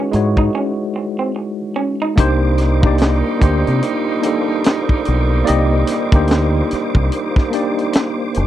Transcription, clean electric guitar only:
0.14 muted clean electric guitar stroke soft
0.38 0.50 D#4 medium
0.55 0.73 C#4 medium
0.96 muted clean electric guitar stroke soft
1.19 1.31 C4 medium
1.36 muted clean electric guitar stroke soft
1.76 1.94 C#4 medium
2.02 2.14 D#4 medium

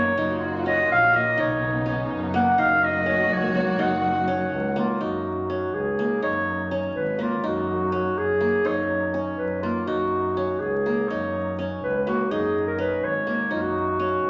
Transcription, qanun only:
0.00 1.13 A#3 medium
0.00 0.66 C#4 medium
0.00 0.17 D#4 medium
0.18 1.37 D#4 medium
0.66 1.85 C#4 medium
1.13 2.33 A#3 medium
1.37 2.58 D#4 medium
1.86 3.06 C#4 medium
2.34 3.54 A#3 medium
2.58 3.78 D#4 medium
3.06 4.27 C#4 medium
3.55 4.76 A#3 medium
3.79 5.00 D#4 medium
4.28 5.49 C#4 medium
4.76 5.99 A#3 medium
5.01 6.22 D#4 medium
5.50 6.71 C#4 medium
5.99 7.18 A#3 medium
6.22 7.43 D#4 medium
6.71 7.92 C#4 medium
7.19 8.40 A#3 medium
7.43 8.64 D#4 medium
7.92 9.14 C#4 medium
8.41 9.63 A#3 medium
8.65 9.87 D#4 medium
9.14 10.36 C#4 medium
9.63 10.86 A#3 medium
9.87 11.10 D#4 medium
10.37 11.58 C#4 medium
10.86 12.07 A#3 medium
11.10 12.31 D#4 medium
11.59 12.78 C#4 medium
12.07 13.26 A#3 medium
12.31 13.50 D#4 medium
12.78 13.99 C#4 medium
13.27 14.29 A#3 medium
13.51 14.29 D#4 medium
13.99 14.29 C#4 medium

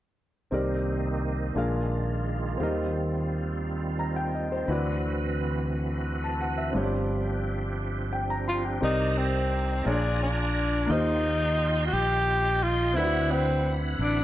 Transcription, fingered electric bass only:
0.52 1.52 C2 soft
1.56 2.56 A#1 medium
2.60 4.64 D#2 soft
4.68 6.71 D2 medium
6.75 8.78 G1 medium
8.83 9.82 C2 medium
9.86 10.86 A#1 medium
10.90 11.89 D#2 medium
11.93 12.97 A#1 medium
12.97 13.96 D2 medium
13.99 14.24 A1 medium

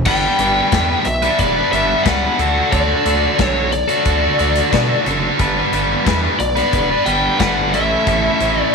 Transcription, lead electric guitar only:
0.06 1.09 G5 loud
1.05 1.40 E5 medium
1.40 1.72 D5 medium
1.72 2.04 E5 medium
2.03 2.73 F#5 loud
2.72 3.41 D5 loud
3.41 3.72 C#5 loud
3.73 5.02 D5 medium
6.40 7.09 D5 medium
7.05 7.39 G5 loud
7.40 7.71 F#5 loud
7.74 8.62 E5 medium
8.62 8.74 D5 medium

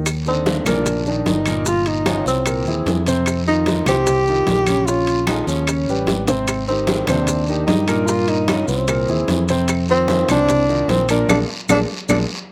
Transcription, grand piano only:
0.27 0.43 D3 medium
0.27 0.43 D4 medium
0.27 0.43 D#4 medium
0.47 0.63 D3 medium
0.47 0.63 D4 medium
0.47 0.63 D#4 medium
0.67 1.00 A#2 medium
0.67 1.00 A#3 medium
0.67 1.00 A#4 medium
1.07 1.40 D#3 medium
1.07 1.40 D4 medium
1.07 1.40 D#4 medium
1.47 1.63 A#2 medium
1.47 1.64 A#3 medium
1.47 1.64 A#4 medium
1.68 2.00 A#2 medium
1.68 2.00 A#3 medium
1.68 2.01 A#4 medium
2.07 2.40 C#3 medium
2.07 2.40 C#4 medium
2.07 2.40 F4 medium
2.47 2.63 A#2 medium
2.47 2.63 A#3 medium
2.47 2.64 A#4 medium
2.68 3.00 E3 medium
2.68 3.00 E4 medium
2.68 3.01 G#4 medium
3.07 3.40 C3 medium
3.07 3.40 C4 medium
3.07 3.40 C5 medium
3.48 3.64 D#3 medium
3.48 3.64 D#4 medium
3.48 3.64 F4 medium
3.68 3.84 D#3 medium
3.68 3.84 D#4 medium
3.68 3.84 F4 medium
3.88 4.21 C3 medium
3.88 4.21 C4 medium
3.88 4.21 C5 medium
4.28 4.61 D#3 medium
4.28 4.61 D#4 medium
4.28 4.61 F4 medium
4.68 4.84 C#3 medium
4.68 4.84 C#4 medium
4.68 4.84 C#5 medium
4.89 5.21 C#3 medium
4.89 5.21 C#4 medium
4.89 5.22 C#5 medium
5.29 5.62 F3 medium
5.29 5.61 F4 medium
5.29 5.62 G#4 medium
5.69 5.85 C#3 medium
5.69 5.85 C#4 medium
5.69 5.86 C#5 medium
5.90 6.22 G3 medium
5.90 6.22 G4 medium
5.90 6.22 B4 medium
6.29 6.62 C3 medium
6.29 6.62 C4 medium
6.29 6.62 C5 medium
6.69 6.85 D#3 medium
6.69 6.85 D#4 medium
6.69 6.86 G4 medium
6.89 7.05 D#3 medium
6.89 7.05 D#4 medium
6.89 7.06 G4 medium
7.09 7.42 C3 medium
7.09 7.42 C4 medium
7.09 7.42 C5 medium
7.49 7.82 D#3 medium
7.49 7.82 D#4 medium
7.49 7.82 G4 medium
7.88 8.05 A#2 medium
7.88 8.05 A#3 loud
7.88 8.05 A#4 medium
8.08 8.41 A#2 medium
8.08 8.41 A#3 medium
8.08 8.42 A#4 medium
8.49 8.82 C#3 medium
8.49 8.82 C#4 medium
8.49 8.82 F4 medium
8.89 9.05 A#2 medium
8.89 9.05 A#3 medium
8.89 9.06 A#4 medium
9.09 9.42 E3 medium
9.09 9.42 E4 medium
9.09 9.42 G#4 medium
9.50 9.82 C3 medium
9.50 9.82 C4 medium
9.50 9.83 C5 medium
9.89 10.05 D#3 medium
9.89 10.06 D#4 medium
9.89 10.06 F4 medium
10.09 10.25 D#3 medium
10.09 10.26 D#4 medium
10.09 10.26 F4 medium
10.29 10.62 C3 medium
10.29 10.62 C4 medium
10.29 10.62 C5 medium
10.69 11.02 D#3 medium
10.69 11.02 D#4 medium
10.69 11.02 F4 medium
11.10 11.26 A#2 medium
11.10 11.26 A#3 medium
11.10 11.26 A#4 medium
11.30 11.43 G#3 loud
11.30 11.43 A#3 medium
11.30 11.43 D4 medium
11.70 11.83 G#3 medium
11.70 11.83 A#3 medium
11.70 11.83 D4 loud
12.10 12.23 G#3 medium
12.10 12.23 A#3 medium
12.10 12.23 D4 medium

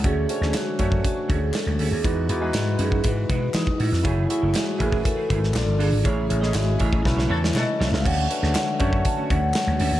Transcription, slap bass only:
0.04 0.25 D2 loud
0.41 0.52 D2 loud
0.80 1.00 F#2 medium
1.29 1.50 D2 medium
1.67 1.77 D2 medium
1.79 1.90 D2 loud
1.91 2.02 D#2 medium
2.05 2.25 E2 loud
2.29 2.50 E2 medium
2.54 2.75 G#2 medium
2.79 3.00 F#2 medium
3.04 3.25 G#2 loud
3.30 3.50 B2 medium
3.54 3.65 E3 loud
3.80 3.90 A2 medium
3.92 4.03 F2 loud
4.05 4.25 F#1 loud
4.43 4.53 F#1 loud
4.80 5.01 A1 medium
5.30 5.51 G#1 medium
5.56 5.66 A#1 loud
5.68 5.78 G1 loud
5.80 5.90 G1 loud
5.92 6.03 G#1 medium
6.05 6.26 A1 loud
6.31 6.51 A1 medium
6.54 6.75 G#1 medium
6.80 7.01 A1 medium
7.05 7.26 B1 loud
7.30 7.51 E2 medium
7.55 7.65 B2 medium
7.80 7.91 B1 medium
7.92 8.03 C#2 medium
8.05 8.26 D2 loud
8.43 8.53 D2 medium
8.80 9.01 F#2 medium
9.30 9.51 D2 medium
9.67 9.78 D2 medium
9.80 9.90 D2 medium
9.92 10.00 D#2 medium

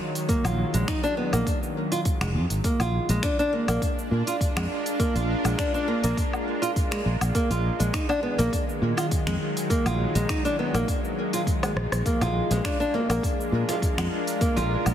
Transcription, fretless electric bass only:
0.45 0.62 A#1 loud
0.74 0.83 A#1 loud
1.33 1.42 A#1 medium
2.21 2.36 F1 loud
2.35 2.45 F2 loud
2.50 2.59 G#1 medium
2.80 2.98 A#1 loud
3.09 3.18 A#1 loud
3.68 3.77 A#1 medium
4.11 4.21 A#2 medium
4.56 4.65 F2 medium
5.15 5.33 A#1 medium
5.45 5.53 A#1 medium
6.04 6.12 A#1 medium
7.06 7.15 A#1 medium
7.21 7.30 A#1 medium
7.50 7.68 A#1 medium
7.80 7.89 A#1 medium
8.39 8.47 A#1 medium
8.82 8.92 A#2 medium
9.27 9.36 F2 medium
9.86 10.04 A#1 loud
10.15 10.24 A#1 loud
10.74 10.83 A#1 medium
11.76 11.86 A#1 medium
11.92 12.00 A#1 medium
12.21 12.39 A#1 loud
12.50 12.59 A#1 medium
13.09 13.18 A#1 medium
13.52 13.62 A#2 medium
13.98 14.06 F2 medium
14.57 14.74 A#1 loud
14.86 14.95 A#1 loud

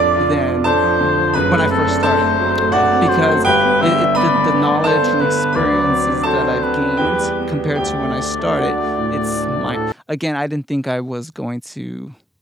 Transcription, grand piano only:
0.00 1.31 F1 medium
0.00 1.31 F2 medium
0.00 0.83 F3 medium
0.00 0.32 D4 medium
0.00 0.15 F4 medium
0.00 0.65 A4 medium
0.00 0.60 D5 medium
0.00 0.64 A5 loud
0.00 0.64 D6 loud
0.15 0.42 F4 medium
0.32 0.59 D4 medium
0.48 0.76 F4 medium
0.64 0.93 D4 medium
0.64 1.31 A4 medium
0.64 1.34 A5 loud
0.83 1.11 F3 medium
1.00 1.28 D3 medium
1.18 1.35 F3 medium
1.34 3.41 F#1 medium
1.34 3.42 F#2 medium
1.34 2.00 B4 medium
1.34 2.03 B5 loud
1.52 1.80 A3 medium
1.71 1.98 C4 medium
1.88 2.15 D4 medium
2.03 2.32 C4 medium
2.03 2.69 A4 medium
2.03 2.72 A5 loud
2.22 2.49 A3 medium
2.40 2.67 F#3 medium
2.57 2.85 A3 medium
2.72 3.02 D4 medium
2.72 3.41 F#4 medium
2.72 3.45 F#5 loud
2.91 3.20 C4 medium
3.10 3.38 F#3 medium
3.29 3.46 A3 medium
3.45 5.51 G1 medium
3.45 5.52 G2 medium
3.45 4.12 G4 medium
3.45 4.16 G5 loud
3.64 3.92 B3 medium
3.82 4.10 D3 medium
3.99 4.27 D4 medium
4.15 4.45 B3 medium
4.15 4.81 B4 medium
4.15 4.85 B5 loud
4.34 4.62 D3 medium
4.52 4.79 B3 medium
4.68 4.96 D3 soft
4.84 5.14 D4 medium
4.84 5.51 A4 medium
4.84 5.54 A5 loud
5.02 5.30 B3 medium
5.20 5.48 D3 medium
5.38 5.55 B3 soft
5.53 6.97 D2 medium
5.53 6.22 B4 medium
5.53 6.26 B5 medium
5.73 6.01 F#3 medium
5.90 6.19 C4 medium
6.08 6.38 D4 medium
6.23 6.56 F#4 medium
6.23 6.96 A4 medium
6.23 6.99 A5 loud
6.44 6.74 D4 medium
6.63 6.93 C4 soft
6.81 7.01 D4 soft
6.97 7.75 E2 medium
6.97 7.57 G4 medium
6.97 7.74 G5 medium
7.20 7.51 G3 soft
7.39 7.71 B3 soft
7.58 7.76 G4 soft
7.76 9.92 D2 medium
7.76 8.53 G4 medium
7.76 8.57 G5 medium
7.99 8.31 A3 soft
8.19 8.51 D4 soft
8.39 8.70 A3 soft
8.56 8.90 D4 soft
8.56 9.70 F#4 soft
8.56 9.73 F#5 medium
8.78 9.09 A3 soft
8.97 9.28 A2 soft
9.17 9.47 A3 soft
9.36 9.67 D4 soft
9.56 9.86 A3 soft
9.75 9.92 A2 soft

